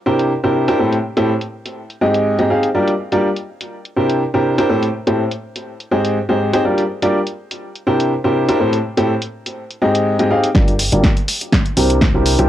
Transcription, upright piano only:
0.06 C3 D4 E4 G4 A#4 C5
0.44 C3 D4 E4 G4 A#4 C5
0.68 D4 E4 G4 A#4 C5
0.79 A2 C4 E4 G4 A4 C5
1.17 A2 C4 E4 G4 A4 C5
2.01 G#2 C4 D#4 G4 G#4 D#5
2.39 G#2 C4 D#4 G4 G#4 D#5
2.50 C4 D#4 G4 G#4 F5
2.74 G3 D4 F4 G4 A#4 D5
3.12 G3 D4 F4 G4 A#4 D5
3.96 C3 D4 E4 G4 A#4 C5
4.34 C3 D4 E4 G4 A#4 C5
4.58 D4 E4 G4 A#4 C5
4.70 A2 C4 E4 G4 A4 C5
5.07 A2 C4 E4 G4 A4 C5
5.92 G#2 C4 D#4 G4 G#4 C5
6.29 G#2 C4 D#4 G4 G#4 C5
6.53 C4 D#4 G4 G#4 C5
6.65 G3 D4 F4 G4 A#4 D5
7.02 G3 D4 F4 G4 A#4 D5
7.87 C3 D4 E4 G4 A#4 C5
8.24 C3 D4 E4 G4 A#4 C5
8.49 D4 E4 G4 A#4 C5
8.60 A2 C4 E4 G4 A4 C5
8.97 A2 C4 E4 G4 A4 C5
9.82 G#2 C4 D#4 G4 G#4 D#5
10.19 G#2 C4 D#4 G4 G#4 D#5
10.31 C4 D#4 G4 G#4 F5
10.55 G3 D4 F4 A#4 D5
10.92 G3 D4 F4 G4 A#4 D5
11.77 C3 D4 E4 G4 A#4 C5
12.14 C3 D4 E4 G4 A#4 C5
12.39 D4 E4 G4 A#4 C5

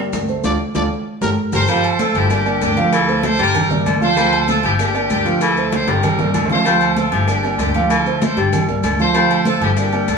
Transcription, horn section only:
1.54 A4 C5
2.00 F4 A4
2.16 E4 G4
2.32 D4 G4
2.63 D4 G4
2.94 F4 A4
3.24 A4 C5
3.40 G4 A#4
4.02 A4 C5
4.49 F4 A4
4.64 E4 G4
4.79 D4 G4
5.11 D4 G4
5.41 F4 A4
5.73 A4 C5
5.88 G4 A#4
6.51 A4 C5
6.98 F4 A4
7.13 E4 G4
7.29 D4 G4
7.61 D4 G4
7.91 F4 A4
8.23 A4 C5
9.00 A4 C5
9.48 F4 A4
9.63 E4 G4
9.79 D4 G4
10.10 D4 A4

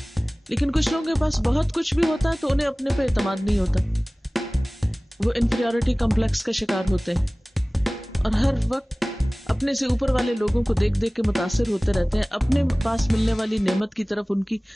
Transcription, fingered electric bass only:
0.17 A1
0.57 muted fingered electric bass stroke
0.75 A1
1.16 G1
1.33 F1
1.45 G1
1.92 muted fingered electric bass stroke
2.21 A1
2.50 G1
2.90 muted fingered electric bass stroke
3.08 G1
3.49 F1
3.67 G1
3.78 A1
4.25 muted fingered electric bass stroke
4.54 C2
4.83 A1
5.23 muted fingered electric bass stroke
5.42 A1
5.82 G1
6.00 F1
6.11 G1
6.58 muted fingered electric bass stroke
6.88 A1
7.16 G1
7.57 muted fingered electric bass stroke
7.75 G1
8.15 F1
8.33 G1
8.44 A1
8.91 muted fingered electric bass stroke
9.20 C2
9.49 A1
9.90 muted fingered electric bass stroke
10.08 A1
10.48 G1
10.66 F1
10.77 G1
11.25 muted fingered electric bass stroke
11.53 A1
11.82 G1
11.94 E1
12.12 E1
12.41 B1
12.52 E2
12.70 E1
12.99 G#1
13.10 A1
13.58 muted fingered electric bass stroke

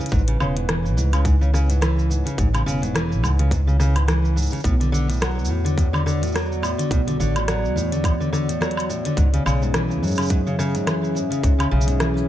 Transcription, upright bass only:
0.12 A1
0.40 E1
0.97 C#2
2.38 A1
2.66 E1
3.23 C#2
4.64 B1
5.49 E2
6.91 B1
7.20 A1
7.76 E2
9.17 C#2
9.46 B1
10.02 F#2
11.43 C#2
11.72 B1

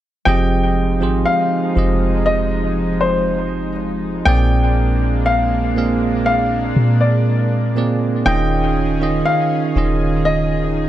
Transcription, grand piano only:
0.25 G5
1.25 F5
2.26 D#5
3.01 C5
4.25 G5
5.26 F5
6.26 F5
7.01 D5
8.26 G5
9.25 F5
10.25 D#5

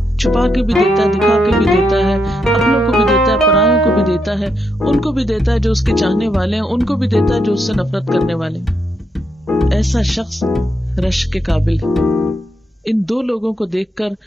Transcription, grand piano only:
0.24 F#3 B3 E4 B4
1.51 F3 A#3 D#4 G4
3.86 G3 B3 C#4 F#4
4.80 F3 A#3 D#4 G#4
5.88 F3 A#3 D#4 G#4
7.13 F3 A#3 D#4 G#4
8.07 F3 A#3 D#4 G#4
9.47 F3 A#3 D#4 G#4
10.41 F#3 B3 E4 G#4
11.82 F3 A#3 D#4 G4
11.96 F3 A#3 D#4 G4

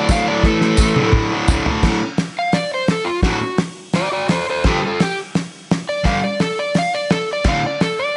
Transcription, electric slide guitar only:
0.11 F5
0.28 D5
0.46 A4
2.39 F5
2.54 D5
2.74 C5
2.91 A4
3.04 F4
3.24 F#4
3.96 F#4 D5
4.12 F#4 D5
4.30 A4 C5
4.49 A4 C5
4.66 F4 A4
4.86 F4 A4
5.03 G4
5.89 D5
6.06 F5
6.24 D5
6.41 A4
6.59 D5
6.79 F5
6.95 D5
7.11 A4
7.33 D5
7.48 F5
7.66 D5
7.81 A4
7.99 D5

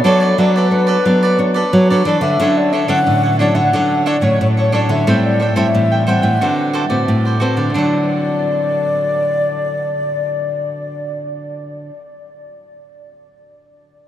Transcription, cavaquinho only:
0.04 D4 A4 B4 D5
0.20 A4 B4 D5
0.38 D4 A4 B4 D5
0.56 A4 B4 D5
0.87 A4 B4 D5
1.05 D4 A4 B4 D5
1.23 A4 B4 D5
1.39 muted cavaquinho stroke
1.54 A4 B4 D5
1.90 A4 B4 D5
2.06 D4 A4 B4 D5
2.22 A4 B4 D5
2.40 D4 A4 C#5 F#5
2.73 D4 A4 C#5 F#5
2.88 D4 A4 C#5 F#5
3.23 A4 C#5 F#5
3.39 D4 A4 C#5 F#5
3.55 A4 C#5 F#5
3.73 D4 A4 C#5 F#5
4.06 D4 A4 C#5 F#5
4.22 A4 C#5 F#5
4.57 A4 C#5 F#5
4.72 D4 A4 C#5 F#5
4.89 A4 C#5 F#5
5.07 A4 C5 E5 G5
5.40 A4 C5 E5 G5
5.56 A4 C5 E5 G5
5.92 C5 E5 G5
6.07 A4 C5 E5 G5
6.22 C5 E5 G5
6.41 F#4 A4 C5 D5
6.73 F#4 A4 C5 D5
6.90 A4 C5 D5
7.25 A4 C5 D5
7.40 F#4 A4 C5 D5
7.56 A4 C5 D5
7.74 D4 A4
7.78 F#5

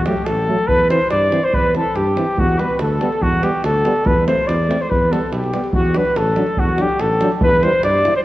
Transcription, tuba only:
0.27 A1
0.69 E2
1.12 G2
1.53 E2
1.95 G2
2.37 E2
2.79 D2
3.21 E2
3.63 D2
4.05 E2
4.48 E2
4.90 E2
5.32 B1
5.74 E2
6.16 A1
6.58 E2
7.00 A1
7.42 E2
7.84 G2

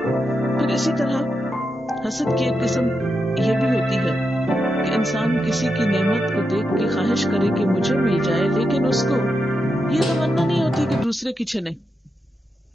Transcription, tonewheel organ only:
0.04 G3 A#3 D4 E4
1.14 A#3 D4 E4
2.26 G3 A3 E5
2.62 F4
3.00 G4
3.37 C4 A4 E5
4.47 F#3 C4 E4 F#4 A4 D5
6.32 C4 D4 F4
6.69 G3 A#3 F4
7.81 G4
8.18 A#3 D4 F4
8.89 A#3 D4 F4 G4
9.99 A#3 D4 E4

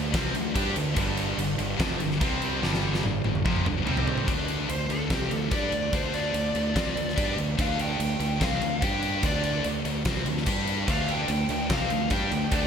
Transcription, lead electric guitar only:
4.70 C5
4.92 A4
5.13 G4
5.34 A4
5.54 D5
5.95 C5
6.15 D5
7.61 F5
7.81 G5
8.43 F5
8.84 G5
9.26 D5
10.90 F5
11.11 G5
11.73 F5
12.12 G5
12.54 D5

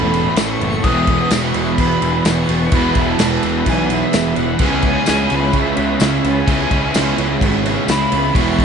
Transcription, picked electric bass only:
Already playing: E1
0.36 A1
0.61 F#1
0.84 E1
1.32 E1
1.55 E1
1.78 E1
2.02 E1
2.25 E1
2.49 E1
2.72 E1
2.96 E1
3.20 E1
3.44 E1
3.67 B1
4.15 E1
4.37 E1
4.60 C#2
5.09 C#2
5.32 C#2
5.54 C#2
5.78 C#2
6.01 C#2
6.25 C#2
6.48 C#2
6.71 C#2
6.95 C#2
7.18 C#2
7.41 G#1
7.88 C#2
8.13 C#2
8.35 E1

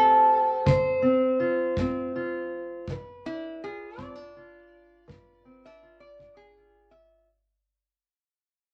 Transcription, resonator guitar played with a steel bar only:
Already playing: A4
3.26 E4
3.64 G#4
4.01 D5
5.66 E5
6.00 D5
6.37 G#4
6.91 E5

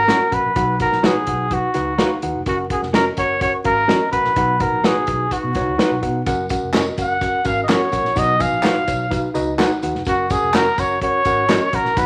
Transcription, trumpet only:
Already playing: A#4
0.34 B4
0.82 A#4
1.06 G#4
1.54 F#4
2.48 F#4
2.71 G#4
2.95 A#4
3.18 C#5
3.42 C#5
3.66 A#4
4.12 B4
4.62 A#4
4.86 G#4
5.32 F#4
7.01 F#5
7.47 F5
7.63 D#5
7.70 C#5
8.18 D#5
8.41 F5
10.08 F#4
10.32 G#4
10.56 A#4
10.79 C#5
11.03 C#5
11.75 A#4
11.98 B4

